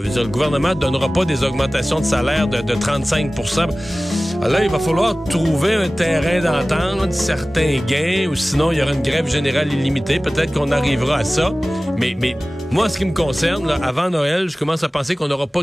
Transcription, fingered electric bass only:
X:1
M:4/4
L:1/8
Q:1/4=155
K:C#phr
V:1 name="Fingered electric bass" clef=bass
G,,,2 G,,,2 E,,3 G,,, | C,,2 C,,2 G,,,3 C,, | _B,,,2 B,,,2 =F,,3 B,,, | A,,,2 A,,,2 E,,3 A,,, |
G,,,2 B,,,2 C,,3 C,, | [K:F#m] F,,2 F,,2 C,,3 F,, | F,,2 F,,2 C,,3 C,, | B,,,2 B,,,2 F,,3 ^D,, |
E,,2 E,,2 B,,,3 E,, |]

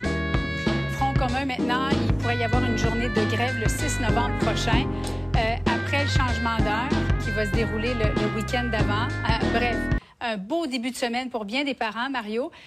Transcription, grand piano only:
X:1
M:4/4
L:1/16
Q:"Swing 16ths" 1/4=96
K:Fm
V:1 name="Grand piano"
[G,B,D_F]4- [G,B,DF] z4 z [G,B,DE]4 z2 | [A,=B,=DF]4- [A,B,DF] z4 z [A,B,DA]4 [A,CEG]2- | [A,CEG]4 z6 [A,CEg]4 z2 | [A,CEg]4- [A,CEg] z3 [A,CEG]4 [^G,=B,=D^F]2 [G,B,D=E]2 |]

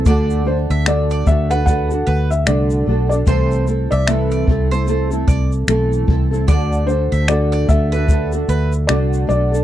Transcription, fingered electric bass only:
X:1
M:4/4
L:1/16
Q:"Swing 16ths" 1/4=75
K:Dmix
V:1 name="Fingered electric bass" clef=bass
D,,3 D,,3 D,,4 D,,2 C,,2 B,,,2 | C,,3 C,,3 C,,4 C,,2 B,,,2 C,,2 | D,,3 D,,3 D,,4 D,,2 C,,2 B,,,2 |]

